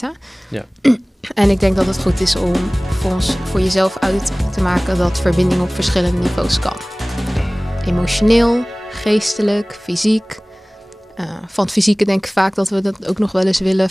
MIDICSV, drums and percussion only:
0, 0, Header, 1, 2, 480
1, 0, Start_track
1, 0, Key_signature, 3, "minor"
1, 0, Tempo, 370370
1, 1864, Time_signature, 4, 2, 24, 8
1, 15298, End_track
2, 0, Start_track
2, 0, Title_t, "Drums"
2, 1859, Note_on_c, 9, 36, 108
2, 1865, Note_on_c, 9, 42, 89
2, 1868, Note_off_c, 9, 42, 0
2, 1868, Note_on_c, 9, 42, 98
2, 1989, Note_off_c, 9, 36, 0
2, 1990, Note_off_c, 9, 42, 0
2, 1990, Note_on_c, 9, 42, 43
2, 2095, Note_off_c, 9, 42, 0
2, 2095, Note_on_c, 9, 42, 71
2, 2103, Note_off_c, 9, 42, 0
2, 2103, Note_on_c, 9, 42, 69
2, 2107, Note_on_c, 9, 36, 87
2, 2228, Note_off_c, 9, 42, 0
2, 2228, Note_on_c, 9, 42, 43
2, 2236, Note_off_c, 9, 36, 0
2, 2337, Note_off_c, 9, 42, 0
2, 2337, Note_on_c, 9, 42, 84
2, 2341, Note_off_c, 9, 42, 0
2, 2341, Note_on_c, 9, 38, 114
2, 2341, Note_on_c, 9, 42, 88
2, 2346, Note_off_c, 9, 38, 0
2, 2346, Note_on_c, 9, 38, 117
2, 2471, Note_off_c, 9, 38, 0
2, 2471, Note_off_c, 9, 42, 0
2, 2471, Note_on_c, 9, 38, 51
2, 2576, Note_on_c, 9, 42, 64
2, 2582, Note_off_c, 9, 38, 0
2, 2582, Note_on_c, 9, 38, 47
2, 2583, Note_off_c, 9, 42, 0
2, 2583, Note_on_c, 9, 42, 70
2, 2709, Note_off_c, 9, 38, 0
2, 2709, Note_on_c, 9, 38, 49
2, 2712, Note_off_c, 9, 42, 0
2, 2712, Note_on_c, 9, 36, 95
2, 2812, Note_on_c, 9, 42, 87
2, 2822, Note_off_c, 9, 42, 0
2, 2822, Note_on_c, 9, 42, 93
2, 2838, Note_off_c, 9, 38, 0
2, 2841, Note_off_c, 9, 36, 0
2, 2952, Note_off_c, 9, 42, 0
2, 3062, Note_on_c, 9, 42, 69
2, 3063, Note_off_c, 9, 42, 0
2, 3063, Note_on_c, 9, 42, 68
2, 3188, Note_off_c, 9, 42, 0
2, 3188, Note_on_c, 9, 42, 40
2, 3298, Note_off_c, 9, 42, 0
2, 3298, Note_on_c, 9, 42, 82
2, 3302, Note_off_c, 9, 42, 0
2, 3302, Note_on_c, 9, 38, 113
2, 3302, Note_on_c, 9, 42, 85
2, 3306, Note_off_c, 9, 38, 0
2, 3306, Note_on_c, 9, 38, 116
2, 3427, Note_off_c, 9, 38, 0
2, 3427, Note_on_c, 9, 38, 47
2, 3432, Note_off_c, 9, 42, 0
2, 3435, Note_on_c, 9, 42, 43
2, 3544, Note_off_c, 9, 42, 0
2, 3544, Note_on_c, 9, 36, 94
2, 3544, Note_on_c, 9, 42, 70
2, 3545, Note_off_c, 9, 42, 0
2, 3545, Note_on_c, 9, 42, 75
2, 3556, Note_off_c, 9, 38, 0
2, 3668, Note_on_c, 9, 38, 50
2, 3673, Note_off_c, 9, 36, 0
2, 3674, Note_off_c, 9, 42, 0
2, 3781, Note_on_c, 9, 42, 90
2, 3782, Note_on_c, 9, 36, 95
2, 3797, Note_off_c, 9, 38, 0
2, 3905, Note_off_c, 9, 42, 0
2, 3905, Note_on_c, 9, 42, 75
2, 3907, Note_off_c, 9, 36, 0
2, 3907, Note_on_c, 9, 36, 87
2, 3907, Note_on_c, 9, 38, 57
2, 4021, Note_off_c, 9, 42, 0
2, 4021, Note_on_c, 9, 42, 68
2, 4036, Note_off_c, 9, 36, 0
2, 4036, Note_off_c, 9, 38, 0
2, 4138, Note_on_c, 9, 36, 81
2, 4147, Note_off_c, 9, 42, 0
2, 4147, Note_on_c, 9, 42, 58
2, 4148, Note_off_c, 9, 42, 0
2, 4148, Note_on_c, 9, 42, 44
2, 4260, Note_off_c, 9, 42, 0
2, 4260, Note_on_c, 9, 38, 114
2, 4260, Note_on_c, 9, 42, 86
2, 4263, Note_off_c, 9, 38, 0
2, 4263, Note_on_c, 9, 38, 127
2, 4265, Note_off_c, 9, 42, 0
2, 4265, Note_on_c, 9, 42, 83
2, 4267, Note_off_c, 9, 36, 0
2, 4387, Note_off_c, 9, 38, 0
2, 4387, Note_on_c, 9, 38, 45
2, 4395, Note_off_c, 9, 42, 0
2, 4503, Note_on_c, 9, 42, 67
2, 4507, Note_off_c, 9, 42, 0
2, 4507, Note_on_c, 9, 42, 70
2, 4516, Note_off_c, 9, 38, 0
2, 4623, Note_on_c, 9, 36, 99
2, 4627, Note_on_c, 9, 38, 46
2, 4637, Note_off_c, 9, 42, 0
2, 4743, Note_on_c, 9, 42, 91
2, 4752, Note_off_c, 9, 36, 0
2, 4757, Note_off_c, 9, 38, 0
2, 4858, Note_off_c, 9, 42, 0
2, 4858, Note_on_c, 9, 42, 41
2, 4982, Note_off_c, 9, 42, 0
2, 4982, Note_on_c, 9, 42, 69
2, 4990, Note_off_c, 9, 42, 0
2, 4990, Note_on_c, 9, 42, 73
2, 5120, Note_off_c, 9, 42, 0
2, 5217, Note_on_c, 9, 38, 109
2, 5220, Note_off_c, 9, 38, 0
2, 5220, Note_on_c, 9, 38, 114
2, 5220, Note_on_c, 9, 42, 87
2, 5222, Note_off_c, 9, 42, 0
2, 5222, Note_on_c, 9, 42, 91
2, 5348, Note_off_c, 9, 38, 0
2, 5348, Note_on_c, 9, 38, 59
2, 5349, Note_off_c, 9, 42, 0
2, 5349, Note_on_c, 9, 42, 44
2, 5463, Note_off_c, 9, 42, 0
2, 5463, Note_on_c, 9, 42, 73
2, 5464, Note_off_c, 9, 38, 0
2, 5464, Note_on_c, 9, 38, 47
2, 5474, Note_on_c, 9, 46, 76
2, 5584, Note_off_c, 9, 38, 0
2, 5584, Note_on_c, 9, 38, 42
2, 5589, Note_off_c, 9, 38, 0
2, 5589, Note_on_c, 9, 38, 46
2, 5593, Note_off_c, 9, 42, 0
2, 5603, Note_off_c, 9, 46, 0
2, 5693, Note_on_c, 9, 42, 85
2, 5702, Note_on_c, 9, 36, 106
2, 5704, Note_off_c, 9, 42, 0
2, 5704, Note_on_c, 9, 42, 93
2, 5719, Note_off_c, 9, 38, 0
2, 5830, Note_off_c, 9, 42, 0
2, 5830, Note_on_c, 9, 42, 43
2, 5832, Note_off_c, 9, 36, 0
2, 5940, Note_off_c, 9, 42, 0
2, 5940, Note_on_c, 9, 42, 73
2, 5944, Note_off_c, 9, 42, 0
2, 5944, Note_on_c, 9, 36, 102
2, 5944, Note_on_c, 9, 42, 69
2, 6071, Note_off_c, 9, 42, 0
2, 6071, Note_on_c, 9, 42, 45
2, 6074, Note_off_c, 9, 36, 0
2, 6171, Note_on_c, 9, 38, 120
2, 6184, Note_off_c, 9, 38, 0
2, 6184, Note_off_c, 9, 42, 0
2, 6184, Note_on_c, 9, 38, 118
2, 6184, Note_on_c, 9, 42, 87
2, 6189, Note_off_c, 9, 42, 0
2, 6189, Note_on_c, 9, 42, 94
2, 6312, Note_off_c, 9, 38, 0
2, 6312, Note_on_c, 9, 38, 59
2, 6318, Note_off_c, 9, 42, 0
2, 6415, Note_on_c, 9, 42, 67
2, 6425, Note_off_c, 9, 42, 0
2, 6425, Note_on_c, 9, 42, 70
2, 6442, Note_off_c, 9, 38, 0
2, 6541, Note_on_c, 9, 36, 96
2, 6550, Note_on_c, 9, 38, 50
2, 6554, Note_off_c, 9, 42, 0
2, 6664, Note_on_c, 9, 42, 93
2, 6665, Note_off_c, 9, 42, 0
2, 6665, Note_on_c, 9, 42, 81
2, 6670, Note_off_c, 9, 36, 0
2, 6680, Note_off_c, 9, 38, 0
2, 6794, Note_off_c, 9, 42, 0
2, 6900, Note_on_c, 9, 42, 69
2, 6905, Note_off_c, 9, 42, 0
2, 6905, Note_on_c, 9, 42, 70
2, 7027, Note_off_c, 9, 42, 0
2, 7027, Note_on_c, 9, 42, 45
2, 7141, Note_off_c, 9, 42, 0
2, 7141, Note_on_c, 9, 42, 87
2, 7144, Note_off_c, 9, 42, 0
2, 7144, Note_on_c, 9, 38, 114
2, 7144, Note_on_c, 9, 42, 87
2, 7146, Note_off_c, 9, 38, 0
2, 7146, Note_on_c, 9, 38, 110
2, 7261, Note_off_c, 9, 42, 0
2, 7261, Note_on_c, 9, 42, 44
2, 7269, Note_off_c, 9, 38, 0
2, 7269, Note_on_c, 9, 38, 46
2, 7384, Note_off_c, 9, 42, 0
2, 7384, Note_on_c, 9, 42, 72
2, 7387, Note_off_c, 9, 42, 0
2, 7387, Note_on_c, 9, 42, 71
2, 7399, Note_off_c, 9, 38, 0
2, 7502, Note_on_c, 9, 38, 39
2, 7510, Note_off_c, 9, 38, 0
2, 7510, Note_on_c, 9, 38, 51
2, 7517, Note_off_c, 9, 42, 0
2, 7620, Note_on_c, 9, 36, 104
2, 7624, Note_on_c, 9, 42, 89
2, 7639, Note_off_c, 9, 38, 0
2, 7749, Note_off_c, 9, 36, 0
2, 7750, Note_on_c, 9, 38, 58
2, 7753, Note_off_c, 9, 42, 0
2, 7855, Note_on_c, 9, 42, 73
2, 7864, Note_off_c, 9, 42, 0
2, 7864, Note_on_c, 9, 36, 105
2, 7864, Note_on_c, 9, 42, 67
2, 7880, Note_off_c, 9, 38, 0
2, 7992, Note_off_c, 9, 42, 0
2, 7992, Note_on_c, 9, 42, 44
2, 7993, Note_off_c, 9, 36, 0
2, 8100, Note_off_c, 9, 42, 0
2, 8100, Note_on_c, 9, 42, 94
2, 8104, Note_off_c, 9, 42, 0
2, 8104, Note_on_c, 9, 38, 117
2, 8104, Note_on_c, 9, 42, 88
2, 8105, Note_off_c, 9, 38, 0
2, 8105, Note_on_c, 9, 38, 127
2, 8233, Note_off_c, 9, 38, 0
2, 8233, Note_on_c, 9, 38, 46
2, 8234, Note_off_c, 9, 42, 0
2, 8338, Note_on_c, 9, 42, 62
2, 8346, Note_off_c, 9, 42, 0
2, 8346, Note_on_c, 9, 42, 69
2, 8347, Note_off_c, 9, 38, 0
2, 8347, Note_on_c, 9, 38, 57
2, 8464, Note_on_c, 9, 36, 98
2, 8471, Note_off_c, 9, 38, 0
2, 8471, Note_on_c, 9, 38, 46
2, 8475, Note_off_c, 9, 42, 0
2, 8575, Note_on_c, 9, 42, 81
2, 8584, Note_off_c, 9, 42, 0
2, 8584, Note_on_c, 9, 42, 93
2, 8594, Note_off_c, 9, 36, 0
2, 8601, Note_off_c, 9, 38, 0
2, 8713, Note_off_c, 9, 42, 0
2, 8822, Note_on_c, 9, 42, 62
2, 8823, Note_off_c, 9, 42, 0
2, 8823, Note_on_c, 9, 42, 67
2, 8947, Note_off_c, 9, 42, 0
2, 8947, Note_on_c, 9, 42, 39
2, 9062, Note_off_c, 9, 42, 0
2, 9062, Note_on_c, 9, 38, 105
2, 9062, Note_on_c, 9, 42, 81
2, 9190, Note_off_c, 9, 38, 0
2, 9190, Note_off_c, 9, 42, 0
2, 9190, Note_on_c, 9, 38, 105
2, 9190, Note_on_c, 9, 42, 79
2, 9298, Note_on_c, 9, 46, 80
2, 9304, Note_off_c, 9, 38, 0
2, 9304, Note_off_c, 9, 42, 0
2, 9304, Note_on_c, 9, 38, 48
2, 9304, Note_on_c, 9, 42, 70
2, 9428, Note_off_c, 9, 46, 0
2, 9429, Note_off_c, 9, 38, 0
2, 9429, Note_on_c, 9, 38, 42
2, 9432, Note_off_c, 9, 38, 0
2, 9432, Note_on_c, 9, 38, 47
2, 9434, Note_off_c, 9, 42, 0
2, 9545, Note_on_c, 9, 36, 107
2, 9545, Note_on_c, 9, 43, 107
2, 9545, Note_on_c, 9, 52, 91
2, 9561, Note_off_c, 9, 38, 0
2, 9675, Note_off_c, 9, 36, 0
2, 9675, Note_off_c, 9, 43, 0
2, 9675, Note_off_c, 9, 52, 0
2, 15298, End_track
0, 0, End_of_file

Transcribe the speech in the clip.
Hè? Ja. En ik denk dat het goed is om voor, ons, voor jezelf uit te maken dat verbinding op verschillende niveaus kan. Ja. Emotioneel, geestelijk, fysiek. Uh, van het fysieke denk ik vaak dat we dat ook nog wel eens willen